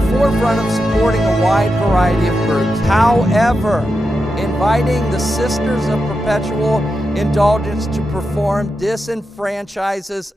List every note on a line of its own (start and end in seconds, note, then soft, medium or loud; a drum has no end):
0.00 0.81 A1 loud
0.00 0.82 A2 loud
0.00 3.44 E3 loud
0.00 0.91 A3 loud
0.00 3.44 A3 loud
0.00 3.76 A3 loud
0.00 0.91 C#4 loud
0.00 3.80 E4 loud
0.00 3.76 A4 loud
0.00 0.26 C#5 medium
0.00 0.28 C#5 medium
0.00 0.91 C#5 loud
0.00 0.94 C#5 loud
0.00 0.27 E5 loud
0.00 3.76 A5 loud
0.21 0.27 A2 medium
0.28 0.34 A2 medium
0.28 0.61 A4 medium
0.28 0.59 C#5 loud
0.28 0.61 E5 medium
0.35 0.41 A2 soft
0.42 0.48 A2 soft
0.50 0.56 A2 medium
0.60 0.90 C#5 medium
0.60 0.93 C#5 medium
0.60 0.92 E5 medium
0.65 0.72 A2 medium
0.73 0.79 A2 medium
0.80 0.87 A2 medium
0.88 1.75 A1 loud
0.88 1.76 A1 loud
0.88 0.94 A2 medium
0.88 1.87 E4 loud
0.88 1.23 A4 medium
0.88 1.21 C#5 medium
0.88 1.24 E5 medium
0.88 1.59 E5 loud
0.88 1.71 E5 loud
0.93 1.76 A2 loud
0.93 1.01 A2 medium
0.93 1.85 C#4 loud
0.93 taiko loud
1.02 1.08 A2 medium
1.09 1.16 A2 medium
1.17 1.24 A2 medium
1.22 1.31 A2 medium
1.22 1.53 C#5 medium
1.22 1.54 C#5 loud
1.22 1.53 E5 loud
1.32 1.39 A2 medium
1.40 1.46 A2 medium
1.54 1.62 A2 medium
1.54 1.86 A4 medium
1.54 1.86 C#5 medium
1.54 1.87 E5 medium
1.54 taiko mid medium
1.63 1.70 A2 medium
1.78 1.84 A2 medium
1.85 2.72 A1 loud
1.85 1.91 A2 medium
1.85 2.72 A2 loud
1.85 2.83 A3 loud
1.85 2.81 C#4 loud
1.85 2.19 C#5 medium
1.85 2.17 C#5 loud
1.85 2.85 C#5 loud
1.85 2.82 C#5 loud
1.85 2.19 E5 medium
1.85 taiko loud
1.93 1.98 A2 medium
2.00 2.07 A2 medium
2.08 2.14 A2 medium
2.15 2.21 A2 loud
2.15 2.51 A4 medium
2.15 2.48 C#5 loud
2.15 2.51 E5 medium
2.30 2.36 A2 medium
2.37 2.44 A2 loud
2.45 2.51 A2 medium
2.49 2.58 A2 loud
2.49 2.80 C#5 medium
2.49 2.80 E5 medium
2.59 2.66 A2 loud
2.67 2.73 A2 loud
2.74 2.82 A2 loud
2.82 3.68 A1 loud
2.82 3.69 A1 loud
2.82 2.89 A2 loud
2.82 3.69 A2 loud
2.82 3.15 E3 loud
2.82 3.16 A3 loud
2.82 3.15 A4 medium
2.82 3.16 A4 loud
2.82 3.15 A4 loud
2.82 3.14 C#5 medium
2.82 3.15 E5 medium
2.82 taiko low-mid loud
2.90 2.96 A2 loud
2.97 3.05 A2 loud
3.06 3.12 A2 loud
3.13 3.19 A2 loud
3.13 3.47 C#5 medium
3.13 3.48 E5 medium
3.13 taiko high medium
3.20 3.27 A2 loud
3.28 3.35 A2 loud
3.36 3.42 A2 loud
3.43 3.50 A2 loud
3.43 3.79 E5 medium
3.49 3.58 A2 loud
3.49 3.79 A4 medium
3.49 3.80 C#5 medium
3.49 taiko low medium
3.59 3.66 A2 loud
3.67 3.74 A2 loud
3.78 8.36 D2 loud
3.78 3.87 D3 loud
3.78 8.36 D3 medium
3.78 8.36 F3 medium
3.78 8.36 A3 medium
3.78 8.36 A3 loud
3.78 8.34 D4 loud
3.78 8.36 F4 medium
3.78 8.35 A4 loud
3.78 8.36 D5 loud
3.78 8.36 D5 medium
3.78 8.36 D5 loud
3.78 8.33 F5 medium
3.78 8.36 A5 medium
3.78 tam-tam medium
3.82 8.37 A3 medium
3.82 8.37 A4 medium
3.87 3.94 D3 medium
3.94 4.01 D3 loud
4.01 4.08 D3 loud
4.08 4.15 D3 loud
4.15 4.22 D3 loud
4.22 4.29 D3 loud
4.29 4.36 D3 loud
4.36 4.42 D3 loud
4.42 4.49 D3 loud
4.49 4.55 D3 loud
4.55 4.62 D3 loud
4.62 4.69 D3 loud
4.69 4.75 D3 loud
4.76 4.82 D3 loud
4.82 4.89 D3 loud
4.89 4.96 D3 loud
4.96 5.03 D3 loud
5.04 5.10 D3 loud
5.10 5.17 D3 medium
5.17 5.24 D3 loud
5.24 5.31 D3 loud
5.31 5.37 D3 loud
5.37 5.44 D3 loud
5.44 5.50 D3 loud
5.50 5.56 D3 medium
5.56 5.62 D3 loud
5.62 5.69 D3 loud
5.69 5.75 D3 loud
5.75 5.81 D3 medium
5.81 5.88 D3 loud
5.88 5.95 D3 loud
5.95 6.02 D3 loud
6.02 6.09 D3 loud
6.09 6.16 D3 loud
6.16 6.23 D3 loud
6.23 6.29 D3 loud
6.29 6.36 D3 loud
6.37 6.43 D3 loud
6.44 6.50 D3 loud
6.50 6.57 D3 loud
6.58 6.64 D3 loud
6.64 6.71 D3 loud
6.71 6.78 D3 loud
6.79 6.85 D3 loud
6.85 6.92 D3 loud
6.93 6.99 D3 loud
6.99 7.06 D3 medium
7.06 7.12 D3 loud
7.12 7.19 D3 loud
7.19 7.25 D3 loud
7.26 7.32 D3 loud
7.32 7.38 D3 loud
7.38 7.45 D3 medium
7.45 7.52 D3 loud
7.52 7.58 D3 loud
7.58 7.65 D3 loud
7.65 7.71 D3 loud
7.71 7.78 D3 loud
7.78 7.84 D3 loud
7.84 7.91 D3 loud
7.91 7.98 D3 loud
7.98 8.04 D3 loud
8.04 8.11 D3 loud
8.11 8.17 D3 loud
8.17 8.24 D3 loud
8.24 8.30 D3 loud
8.31 8.38 D3 loud